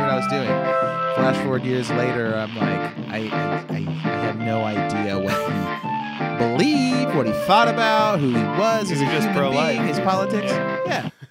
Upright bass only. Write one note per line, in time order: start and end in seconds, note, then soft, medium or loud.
0.10 0.67 C2 loud
0.82 1.11 E2 loud
1.17 1.46 G2 loud
1.53 2.11 D2 loud
2.25 2.54 F2 loud
2.61 2.90 A1 loud
2.96 3.54 D2 loud
3.69 3.97 F2 medium
4.04 4.33 A1 loud
4.39 4.97 D2 medium
5.12 5.26 F2 medium
5.29 5.44 A1 medium
5.47 5.76 D2 medium
5.83 6.41 D2 loud
6.55 6.69 F2 medium
6.74 6.88 A1 medium
6.91 7.20 D2 medium
7.27 7.84 D2 medium
7.98 8.13 F2 medium
8.16 8.31 A1 loud
8.33 8.63 D2 medium
8.70 9.27 D2 loud
9.41 9.56 F2 medium
9.60 9.76 E2 medium
9.78 9.94 D2 medium
9.96 10.12 C2 medium
10.12 10.70 C2 medium
10.86 11.00 E2 medium
11.03 11.11 G2 medium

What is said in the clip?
what I was doing. Flash forward years later, I'm like, I I I, I have no idea what he believed, what he thought about, who he was He as was a human pro-life. being, his He was- politics. yeah. Yeah.